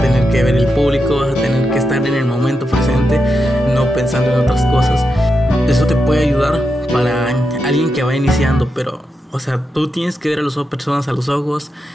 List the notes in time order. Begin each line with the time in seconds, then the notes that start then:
Already playing: A1 A3 E4 G4 A4 C#5
0.00 C#5 G5
0.65 A3 E4 G4 C#5
1.00 E4 G4 C#5
1.35 A3 E4 G4 C#5
1.69 E4 G4 A4 C#5 G5
2.03 A3 E4 G4 C#5
2.39 E4 G4 C#5
2.72 B1 B2 A3 B3 D4 G4 A4 B4 D5
2.76 A5
3.09 D5
3.43 A3 B3 G4 D5
3.77 A3 G4 D5
4.11 B2 A3 B3 G4 D5
4.47 B1 F#5
4.80 A3 B3 D4 G4 A4 B4 D5 A5
5.16 A1 E5
5.48 B1 B2 B3 D4 F#4 B4 D5 C#6
5.53 F#5
6.19 B3 D4 F#4
6.54 D4 F#4
6.89 B2 B3 D4 F#4
7.58 B3 D4 F#4 C#5
7.93 D4 F#4 C#5
8.26 D2 D3 F#3 A3 D4 F#4 A4 C#5 F#5